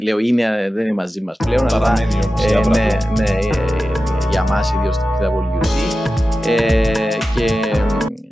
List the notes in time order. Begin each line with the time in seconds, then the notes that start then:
1.40 A1 E3 A3 E5 G#5 C#6, low conga, shaker
1.45 C#4 G#4
1.58 shaker
1.70 shaker
1.85 high conga, shaker
1.96 shaker
2.11 shaker
2.22 low conga, shaker
2.37 high conga, shaker
2.48 low conga, shaker
2.64 high conga, shaker
2.74 shaker
2.90 shaker
3.01 shaker
3.16 high conga, shaker
3.27 low conga, shaker
3.42 shaker
3.50 B1 D#3 B3 B4 D#5 A5 C#6, low conga, shaker
3.55 C#4 A4
3.68 shaker
3.80 cross-stick, shaker
3.95 cross-stick, high conga, shaker
4.07 shaker
4.21 shaker
4.33 low conga, shaker
4.47 high conga, shaker
5.61 E3 A3 E5 G#5 C#6, kick, crash, low conga, shaker
5.65 C#4 G#4
5.79 shaker
5.91 shaker
6.05 cross-stick, mid tom, high conga, shaker
6.17 kick, shaker
6.32 shaker
6.43 shaker
6.58 cross-stick, high conga, shaker
6.69 kick, low conga, shaker
6.85 high conga, shaker
6.95 cross-stick, shaker
7.11 shaker
7.22 kick, clap, shaker
7.37 cross-stick, high conga, shaker
7.48 low conga, shaker
7.63 cross-stick, shaker
7.72 D#3 B3 D#5 B5, kick, low conga, shaker
7.76 C#4 A4
7.90 shaker
8.01 cross-stick, shaker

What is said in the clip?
λέω είναι, δεν είναι μαζί μας πλέον. Παραμένει αλλά, όμως, ε, ναι, ναι, για μας ιδίως στην PwC. Ε, και